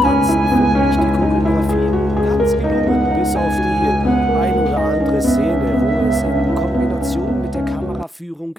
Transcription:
<<
  \new Staff \with { instrumentName = "Flute" } { \time 11/8 \key b \major \tempo 4 = 127 gis''2. r2 r8 | dis''8 fis''4 gis''4. fis''4. dis''4 | e''1~ e''8 r4 | }
  \new Staff \with { instrumentName = "Felt piano" } { \time 11/8 \key b \major cis'8 e'8 b8 cis'8 e'8 dis'8 e'8 gis'8 fis'8 gis'8 ais'8 | dis'8 b8 dis'8 dis'8 fis'8 fis'8 b8 ais8 ais8 dis'8 cis'8 | b8 cis'8 b8 b8 cis'8 e'8 b8 cis'8 b8 cis'8 fis'8 | }
  \new Staff \with { instrumentName = "Double bass" } { \clef bass \time 11/8 \key b \major cis,1~ cis,4. | cis,1~ cis,4. | cis,1~ cis,4. | }
>>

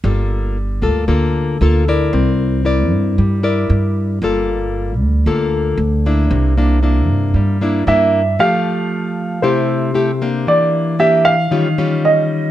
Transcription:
<<
  \new Staff \with { instrumentName = "Grand piano" } { \time 4/4 \key f \major \tempo 4 = 115 r1 | r1 | r1 | r2. e''4 |
f''2 c''2 | d''4 e''8 f''4. ees''4 | }
  \new Staff \with { instrumentName = "Nylon-string guitar" } { \time 4/4 \key f \major << { <bes f' a'>4 r8 <bes f' a'>8 <bes f' a'>4 <bes f' a'>8 <e' bes' d''>8~ | <e' bes' d''>4 <e' bes' d''>4. <e' bes' d''>4. | <bes f' a'>4. r8 <bes f' a'>4 r8 <bes d' e'>8~ | <bes d' e'>8 <bes d' e'>8 <bes d' e'>4. <bes d' e'>8 <bes d' e'>8 r8 |
<a g'>2 <a e' g'>4 <a e' g'>8 <bes d' g'>8~ | <bes d' g'>4 <bes d' g'>8 r8 <g des' f'>8 <g des' f'>4. | } \\ { g2 d2 | c'2 g2 | g2 d2 | c2 g2 |
f2 c2 | e2 ees2 | } >> }
  \new Staff \with { instrumentName = "Upright bass" } { \clef bass \time 4/4 \key f \major g,,4. d,8 d,4 d,4 | c,4. g,8 g,4 g,4 | g,,4. d,8 d,4 d,4 | c,4. g,8 g,4 g,4 |
r1 | r1 | }
>>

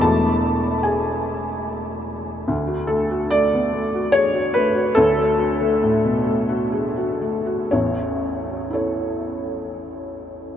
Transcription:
<<
  \new Staff \with { instrumentName = "Felt piano" } { \time 3/4 \key d \lydian \tempo 4 = 71 << { <a a''>4 <gis' gis''>4 r4 | r8 a'8 d''4 cis''8 b'8 | a'2~ a'8 r8 | cis''2. | } \\ { r2. | r2. | r2. | r4 <e' a' cis''>2 | } >> }
  \new Staff \with { instrumentName = "Felt piano" } { \time 3/4 \key d \lydian <e,, e, b, gis e' fis'>2. | d,16 fis'16 a16 fis'16 a16 b16 a16 fis'16 gis'16 fis'16 a16 fis'16 | d,16 a16 fis'16 a16 a,16 b,16 a16 fis'16 gis'16 fis'16 a16 fis'16 | <a,, e,>2. | }
>>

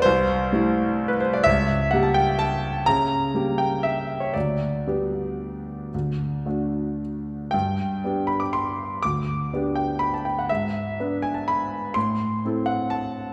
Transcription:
<<
  \new Staff \with { instrumentName = "Grand piano" } { \time 3/4 \key g \major \tempo 4 = 123 c''2~ c''16 b'16 c''16 d''16 | e''4 fis''16 a''16 g''8 a''4 | ais''4. g''8 e''8. cis''16 | d''2.~ |
d''2 r4 | g''4. b''16 d'''16 c'''4 | d'''4. g''8 b''16 a''16 g''16 fis''16 | e''4. gis''16 a''16 b''4 |
c'''4. fis''8 a''4 | }
  \new Staff \with { instrumentName = "Grand piano" } { \time 3/4 \key g \major c,4 <g a e'>2 | cis,4 <g ais g'>2 | cis4 <g ais g'>2 | d,4 <g b g'>2 |
d,4 <a d' fis'>2 | g,4 <b d' g'>2 | d,4 <b d' g'>2 | gis,4 <b d' b'>2 |
a,4 <c' e' a'>2 | }
>>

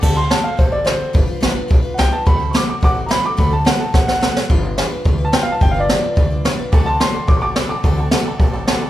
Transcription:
<<
  \new Staff \with { instrumentName = "Upright piano" } { \time 4/4 \key d \mixolydian \tempo 4 = 215 a''8 c'''8 a''8 f''8 c''8 d''8 c''4 | r2. <fis'' g''>8 a''8 | b''4 <cis''' d'''>8 d'''8 <fis'' d'''>8 r8 <bes'' b''>8 d'''8 | b''8 a''8 fis''8 a''8 fis''8 fis''4. |
r2 \tuplet 3/2 { r4 a''8 g''8 f''8 a''8 } | \tuplet 3/2 { g''8 f''8 d''8~ } d''2~ d''8 r8 | r8 a''8 c'''4 d'''8 <cis''' d'''>4 d'''8~ | d'''4. r2 r8 | }
  \new Staff \with { instrumentName = "Honky-tonk piano" } { \time 4/4 \key d \mixolydian r1 | r1 | r1 | r1 |
r1 | r1 | <d'' fis'' a''>8 <d'' fis'' c'''>8 <fis'' a''>8 <d'' fis'' a''>8 <d'' fis'' c'''>8 <d'' fis'' a''>8 <d'' fis'' b''>8 <d'' fis'' a''>8 | <d'' fis'' a''>8 <d'' fis'' a''>8 <d'' fis'' a''>8 <d'' fis'' a''>8 <d'' fis'' a''>8 <d'' fis'' a''>8 <d'' fis'' a''>8 <d'' fis'' a''>8 | }
  \new Staff \with { instrumentName = "Steel-string acoustic guitar" } { \time 4/4 \key d \mixolydian <d a c' fis' a'>8 <c' fis' a'>8 <d a c' fis' a'>8 <c' fis' a'>8 <a c' fis' a'>8 <c' fis' a'>8 <d a c' fis' a'>8 <c' fis' a'>8 | <g d' f' b'>8 <d' f' b'>8 <g d' f' b'>8 <d' f' b'>8 <g d' f' b'>8 <d' f' b'>8 <g d' f' b'>8 <d' f' b'>8 | <d a c' fis' a'>8 <c' fis' a'>8 <d a c' fis' a'>8 <c' fis' a'>8 <a c' fis' a'>8 <c' fis' a'>8 <d a c' fis' a'>8 <c' fis' a'>8 | <d a c' fis' a'>8 <c' fis' a'>8 <d a c' fis' a'>8 <c' fis' a'>8 <a c' fis' a'>8 <c' fis' a'>8 <d a c' fis' a'>8 <c' fis' a'>8 |
<g d' f' b'>8 <d' f' b'>8 <g d' f' b'>8 <d' f' b'>8 <g d' f' b'>8 <d' f' b'>8 <g d' f' b'>8 <d' f' b'>8 | <g d' f' b'>8 <d' f' b'>8 <g d' f' b'>8 <d' f' b'>8 <g d' f' b'>8 <d' f' b'>8 <g d' f' b'>8 <d' f' b'>8 | <d a c' fis' a'>8 <c' fis' a'>8 <d a c' fis' a'>8 <c' fis' a'>8 <a c' fis' a'>8 <c' fis' a'>8 <d a c' fis' a'>8 <c' fis' a'>8 | <d a c' fis' a'>8 <c' fis' a'>8 <d a c' fis' a'>8 <c' fis' a'>8 <a c' fis' a'>8 <c' fis' a'>8 <d a c' fis' a'>8 <c' fis' a'>8 | }
  \new Staff \with { instrumentName = "Upright bass" } { \clef bass \time 4/4 \key d \mixolydian d,4. r8 a,,4. r8 | g,,8 r8 a,,8 r8 b,,8 r8 c,8 r8 | d,4. r8 a,,4. r8 | d,4. r8 a,,4. r8 |
g,,4. r8 d,4. r8 | g,,4. r8 d,4. r8 | d,4. r8 a,,4. r8 | d,4. r8 a,,4. r8 | }
  \new DrumStaff \with { instrumentName = "Drums" } \drummode { \time 4/4 <cymc bd>4 <hho sn>4 <hho bd>4 <hho sn>4 | <hho bd>4 sn4 <hho bd>4 sn4 | <hho bd>4 <hho sn>4 <hho bd>4 <hho sn>4 | <hho bd>4 <hho sn>4 <bd sn>8 sn8 sn8 sn8 |
<hho bd>4 <hho sn>4 <hho bd>4 <hho sn>4 | <hho bd>4 <hho sn>4 <hho bd>4 <hho sn>4 | <hho bd>4 <hho sn>4 <hho bd>4 <hho sn>4 | <hho bd>4 <hho sn>4 <hho bd>4 <hho sn>4 | }
>>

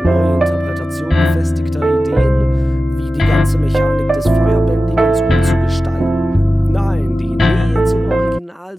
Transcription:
<<
  \new Staff \with { instrumentName = "Upright piano" } { \time 12/8 \key d \minor \tempo 4. = 57 << { c''8 d''4 r4 a'8 <b' c''>2~ <b' c''>16 c''8 d''16~ | d''16 a'8. <e' a'>2 r2 a'8 c''8 | } \\ { <f c' e'>8 r1 r4. | <f c' e'>4. r4 <f c' e'>8 r2. | } >> }
  \new Staff \with { instrumentName = "Tonewheel organ" } { \time 12/8 \key d \minor <d c' e'>1. | <f c' e'>1. | }
  \new Staff \with { instrumentName = "Clean electric guitar" } { \clef bass \time 12/8 \key d \minor r4. <d f c' e'>8 r2 r8 <d f c' e'>8 r4 | r4. <d f c' e'>8 r2 r8 <d f c' e'>8 r4 | }
  \new Staff \with { instrumentName = "Fingered electric bass" } { \clef bass \time 12/8 \key d \minor f,4. e,4. c,4. g,,4. | a,,4. f,,4. g,,4. a,,4. | }
>>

